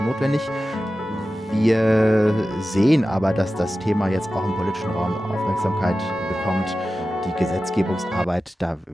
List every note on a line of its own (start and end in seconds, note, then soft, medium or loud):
0.00 0.16 A4 medium
0.00 0.20 C#5 medium
0.10 0.40 A2 medium
0.21 0.41 C#4 medium
0.21 0.74 C#5 medium
0.48 0.58 C#3 medium
0.48 0.66 A4 medium
0.73 0.93 F#2 medium
0.73 0.92 A3 medium
0.73 1.26 B4 medium
0.99 1.36 A4 medium
1.11 1.31 E2 medium
1.25 1.77 A4 medium
1.49 1.69 F#2 medium
1.49 1.87 C#4 medium
1.75 2.28 C#5 medium
1.87 2.07 E2 medium
1.99 2.18 F#4 medium
2.25 2.45 F#3 medium
2.25 2.44 C#4 medium
2.25 3.03 B4 medium
2.51 2.70 A4 medium
2.64 2.94 F#3 medium
2.76 3.15 A3 medium
3.02 3.13 A2 medium
3.28 3.49 A2 medium
3.28 5.82 C#3 medium
3.28 5.82 B3 medium
3.28 3.48 C#4 medium
3.28 8.24 F#4 medium
3.28 5.86 A4 medium
3.54 3.92 F#4 medium
3.54 3.78 G#5 medium
3.54 3.58 B5 medium
3.67 3.87 F#2 medium
3.81 4.28 A5 medium
4.05 4.26 A2 medium
4.05 4.24 A3 medium
4.31 4.69 F#4 medium
4.31 4.79 B5 medium
4.43 4.64 F#2 medium
4.81 5.02 A2 medium
4.81 5.01 C#4 medium
4.81 4.89 E6 medium
4.88 5.31 C#6 loud
5.07 5.26 A4 medium
5.20 5.50 A2 medium
5.33 5.52 C#4 medium
5.33 5.85 B5 medium
5.58 5.68 G#2 medium
5.58 5.77 A4 medium
5.82 6.03 F#2 medium
5.82 8.24 E3 medium
5.82 8.24 A3 medium
5.82 6.02 A3 medium
5.82 6.86 C#5 medium
5.82 5.90 B5 medium
5.89 6.37 A5 medium
6.09 6.47 A4 medium
6.21 6.42 E2 medium
6.36 6.60 G#5 medium
6.60 6.80 F#2 medium
6.60 6.97 C#4 medium
6.60 8.08 F#5 medium
6.85 7.87 A4 medium
6.97 7.17 E2 medium
7.11 7.30 F#4 medium
7.35 7.55 F#3 medium
7.35 7.54 C#4 medium
7.62 7.80 A4 medium
7.73 8.03 F#3 medium
7.86 8.23 A3 medium
7.86 8.13 B4 medium
8.11 8.21 A2 medium
8.11 8.24 C#5 medium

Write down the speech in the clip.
äh, notwendig. Wir sehen aber, dass das Thema jetzt auch im politischen Raum Aufmerksamkeit bekommt. Die Gesetzgebungsarbeit, da